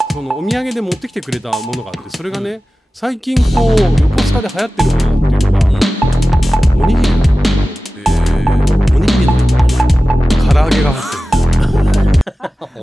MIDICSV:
0, 0, Header, 1, 3, 480
1, 0, Start_track
1, 0, Key_signature, 1, "minor"
1, 0, Tempo, 408163
1, 118, Time_signature, 4, 2, 24, 8
1, 14361, End_track
2, 0, Start_track
2, 0, Title_t, "Wobble bass"
2, 0, Program_c, 0, 39
2, 3958, Note_on_c, 0, 28, 98
2, 4660, Note_off_c, 0, 28, 0
2, 4678, Note_on_c, 0, 31, 93
2, 5140, Note_off_c, 0, 31, 0
2, 5638, Note_on_c, 0, 28, 98
2, 6100, Note_off_c, 0, 28, 0
2, 6118, Note_on_c, 0, 31, 94
2, 6820, Note_off_c, 0, 31, 0
2, 7078, Note_on_c, 0, 28, 97
2, 7780, Note_off_c, 0, 28, 0
2, 7798, Note_on_c, 0, 28, 99
2, 8500, Note_off_c, 0, 28, 0
2, 8518, Note_on_c, 0, 31, 97
2, 8980, Note_off_c, 0, 31, 0
2, 9478, Note_on_c, 0, 28, 96
2, 9940, Note_off_c, 0, 28, 0
2, 9958, Note_on_c, 0, 31, 96
2, 10660, Note_off_c, 0, 31, 0
2, 10678, Note_on_c, 0, 35, 99
2, 11620, Note_off_c, 0, 35, 0
2, 11638, Note_on_c, 0, 28, 95
2, 12340, Note_off_c, 0, 28, 0
2, 12358, Note_on_c, 0, 31, 94
2, 12820, Note_off_c, 0, 31, 0
2, 13318, Note_on_c, 0, 28, 94
2, 13780, Note_off_c, 0, 28, 0
2, 13798, Note_on_c, 0, 31, 97
2, 14361, Note_off_c, 0, 31, 0
2, 14361, End_track
3, 0, Start_track
3, 0, Title_t, "Drums"
3, 4, Note_on_c, 9, 42, 53
3, 4, Note_on_c, 9, 77, 75
3, 118, Note_off_c, 9, 42, 0
3, 118, Note_on_c, 9, 36, 101
3, 118, Note_on_c, 9, 42, 76
3, 121, Note_off_c, 9, 77, 0
3, 235, Note_off_c, 9, 36, 0
3, 235, Note_off_c, 9, 42, 0
3, 358, Note_on_c, 9, 77, 58
3, 475, Note_off_c, 9, 77, 0
3, 598, Note_on_c, 9, 36, 102
3, 598, Note_on_c, 9, 42, 79
3, 715, Note_off_c, 9, 36, 0
3, 715, Note_off_c, 9, 42, 0
3, 838, Note_on_c, 9, 42, 53
3, 955, Note_off_c, 9, 42, 0
3, 1078, Note_on_c, 9, 36, 104
3, 1078, Note_on_c, 9, 42, 82
3, 1195, Note_off_c, 9, 36, 0
3, 1195, Note_off_c, 9, 42, 0
3, 1444, Note_on_c, 9, 42, 54
3, 1558, Note_off_c, 9, 42, 0
3, 1558, Note_on_c, 9, 36, 103
3, 1558, Note_on_c, 9, 42, 81
3, 1675, Note_off_c, 9, 36, 0
3, 1675, Note_off_c, 9, 42, 0
3, 1797, Note_on_c, 9, 46, 90
3, 1797, Note_on_c, 9, 77, 76
3, 1915, Note_off_c, 9, 46, 0
3, 1915, Note_off_c, 9, 77, 0
3, 1923, Note_on_c, 9, 42, 53
3, 2038, Note_off_c, 9, 42, 0
3, 2038, Note_on_c, 9, 36, 100
3, 2038, Note_on_c, 9, 42, 76
3, 2155, Note_off_c, 9, 36, 0
3, 2155, Note_off_c, 9, 42, 0
3, 2278, Note_on_c, 9, 36, 105
3, 2395, Note_off_c, 9, 36, 0
3, 2518, Note_on_c, 9, 36, 102
3, 2518, Note_on_c, 9, 42, 77
3, 2635, Note_off_c, 9, 36, 0
3, 2635, Note_off_c, 9, 42, 0
3, 2758, Note_on_c, 9, 36, 105
3, 2758, Note_on_c, 9, 42, 51
3, 2875, Note_off_c, 9, 36, 0
3, 2876, Note_off_c, 9, 42, 0
3, 3958, Note_on_c, 9, 36, 119
3, 3958, Note_on_c, 9, 42, 79
3, 3958, Note_on_c, 9, 49, 99
3, 4076, Note_off_c, 9, 36, 0
3, 4076, Note_off_c, 9, 42, 0
3, 4076, Note_off_c, 9, 49, 0
3, 4198, Note_on_c, 9, 77, 63
3, 4316, Note_off_c, 9, 77, 0
3, 4438, Note_on_c, 9, 38, 60
3, 4438, Note_on_c, 9, 42, 81
3, 4556, Note_off_c, 9, 38, 0
3, 4556, Note_off_c, 9, 42, 0
3, 4678, Note_on_c, 9, 36, 111
3, 4678, Note_on_c, 9, 42, 54
3, 4796, Note_off_c, 9, 36, 0
3, 4796, Note_off_c, 9, 42, 0
3, 4918, Note_on_c, 9, 38, 120
3, 4918, Note_on_c, 9, 42, 87
3, 5035, Note_off_c, 9, 38, 0
3, 5035, Note_off_c, 9, 42, 0
3, 5284, Note_on_c, 9, 42, 56
3, 5398, Note_off_c, 9, 42, 0
3, 5398, Note_on_c, 9, 42, 82
3, 5516, Note_off_c, 9, 42, 0
3, 5638, Note_on_c, 9, 46, 97
3, 5638, Note_on_c, 9, 77, 79
3, 5756, Note_off_c, 9, 46, 0
3, 5756, Note_off_c, 9, 77, 0
3, 5764, Note_on_c, 9, 42, 56
3, 5878, Note_off_c, 9, 42, 0
3, 5878, Note_on_c, 9, 42, 80
3, 5996, Note_off_c, 9, 42, 0
3, 6358, Note_on_c, 9, 42, 84
3, 6475, Note_off_c, 9, 42, 0
3, 6598, Note_on_c, 9, 36, 112
3, 6598, Note_on_c, 9, 42, 56
3, 6716, Note_off_c, 9, 36, 0
3, 6716, Note_off_c, 9, 42, 0
3, 6838, Note_on_c, 9, 38, 127
3, 6838, Note_on_c, 9, 42, 89
3, 6956, Note_off_c, 9, 38, 0
3, 6956, Note_off_c, 9, 42, 0
3, 7078, Note_on_c, 9, 77, 75
3, 7196, Note_off_c, 9, 77, 0
3, 7204, Note_on_c, 9, 42, 58
3, 7318, Note_off_c, 9, 42, 0
3, 7318, Note_on_c, 9, 42, 86
3, 7436, Note_off_c, 9, 42, 0
3, 7444, Note_on_c, 9, 36, 64
3, 7444, Note_on_c, 9, 77, 52
3, 7558, Note_on_c, 9, 46, 98
3, 7561, Note_off_c, 9, 36, 0
3, 7562, Note_off_c, 9, 77, 0
3, 7676, Note_off_c, 9, 46, 0
3, 7684, Note_on_c, 9, 42, 57
3, 7684, Note_on_c, 9, 77, 75
3, 7798, Note_off_c, 9, 42, 0
3, 7798, Note_on_c, 9, 36, 127
3, 7798, Note_on_c, 9, 42, 82
3, 7802, Note_off_c, 9, 77, 0
3, 7916, Note_off_c, 9, 36, 0
3, 7916, Note_off_c, 9, 42, 0
3, 8038, Note_on_c, 9, 77, 61
3, 8156, Note_off_c, 9, 77, 0
3, 8278, Note_on_c, 9, 38, 64
3, 8278, Note_on_c, 9, 42, 79
3, 8396, Note_off_c, 9, 38, 0
3, 8396, Note_off_c, 9, 42, 0
3, 8518, Note_on_c, 9, 36, 117
3, 8518, Note_on_c, 9, 42, 52
3, 8636, Note_off_c, 9, 36, 0
3, 8636, Note_off_c, 9, 42, 0
3, 8758, Note_on_c, 9, 38, 127
3, 8758, Note_on_c, 9, 42, 87
3, 8876, Note_off_c, 9, 38, 0
3, 8876, Note_off_c, 9, 42, 0
3, 9124, Note_on_c, 9, 42, 53
3, 9238, Note_off_c, 9, 42, 0
3, 9238, Note_on_c, 9, 42, 80
3, 9356, Note_off_c, 9, 42, 0
3, 9478, Note_on_c, 9, 46, 90
3, 9478, Note_on_c, 9, 77, 78
3, 9596, Note_off_c, 9, 46, 0
3, 9596, Note_off_c, 9, 77, 0
3, 9604, Note_on_c, 9, 42, 54
3, 9718, Note_off_c, 9, 42, 0
3, 9718, Note_on_c, 9, 42, 75
3, 9836, Note_off_c, 9, 42, 0
3, 9958, Note_on_c, 9, 77, 61
3, 10076, Note_off_c, 9, 77, 0
3, 10198, Note_on_c, 9, 42, 79
3, 10316, Note_off_c, 9, 42, 0
3, 10438, Note_on_c, 9, 36, 112
3, 10438, Note_on_c, 9, 42, 52
3, 10556, Note_off_c, 9, 36, 0
3, 10556, Note_off_c, 9, 42, 0
3, 10678, Note_on_c, 9, 38, 127
3, 10678, Note_on_c, 9, 42, 82
3, 10796, Note_off_c, 9, 38, 0
3, 10796, Note_off_c, 9, 42, 0
3, 10918, Note_on_c, 9, 77, 78
3, 11036, Note_off_c, 9, 77, 0
3, 11044, Note_on_c, 9, 42, 51
3, 11158, Note_off_c, 9, 42, 0
3, 11158, Note_on_c, 9, 42, 77
3, 11276, Note_off_c, 9, 42, 0
3, 11284, Note_on_c, 9, 36, 62
3, 11284, Note_on_c, 9, 77, 53
3, 11398, Note_on_c, 9, 46, 90
3, 11401, Note_off_c, 9, 36, 0
3, 11401, Note_off_c, 9, 77, 0
3, 11516, Note_off_c, 9, 46, 0
3, 11524, Note_on_c, 9, 42, 53
3, 11524, Note_on_c, 9, 77, 78
3, 11638, Note_off_c, 9, 42, 0
3, 11638, Note_on_c, 9, 36, 119
3, 11638, Note_on_c, 9, 42, 74
3, 11642, Note_off_c, 9, 77, 0
3, 11756, Note_off_c, 9, 36, 0
3, 11756, Note_off_c, 9, 42, 0
3, 11878, Note_on_c, 9, 77, 64
3, 11996, Note_off_c, 9, 77, 0
3, 12118, Note_on_c, 9, 38, 61
3, 12118, Note_on_c, 9, 42, 78
3, 12236, Note_off_c, 9, 38, 0
3, 12236, Note_off_c, 9, 42, 0
3, 12358, Note_on_c, 9, 36, 109
3, 12358, Note_on_c, 9, 42, 51
3, 12475, Note_off_c, 9, 36, 0
3, 12476, Note_off_c, 9, 42, 0
3, 12598, Note_on_c, 9, 38, 123
3, 12598, Note_on_c, 9, 42, 79
3, 12716, Note_off_c, 9, 38, 0
3, 12716, Note_off_c, 9, 42, 0
3, 12964, Note_on_c, 9, 42, 52
3, 13078, Note_off_c, 9, 42, 0
3, 13078, Note_on_c, 9, 42, 78
3, 13196, Note_off_c, 9, 42, 0
3, 13318, Note_on_c, 9, 46, 91
3, 13318, Note_on_c, 9, 77, 80
3, 13436, Note_off_c, 9, 46, 0
3, 13436, Note_off_c, 9, 77, 0
3, 13444, Note_on_c, 9, 42, 51
3, 13558, Note_off_c, 9, 42, 0
3, 13558, Note_on_c, 9, 42, 76
3, 13676, Note_off_c, 9, 42, 0
3, 14038, Note_on_c, 9, 42, 77
3, 14156, Note_off_c, 9, 42, 0
3, 14278, Note_on_c, 9, 36, 107
3, 14278, Note_on_c, 9, 42, 50
3, 14361, Note_off_c, 9, 36, 0
3, 14361, Note_off_c, 9, 42, 0
3, 14361, End_track
0, 0, End_of_file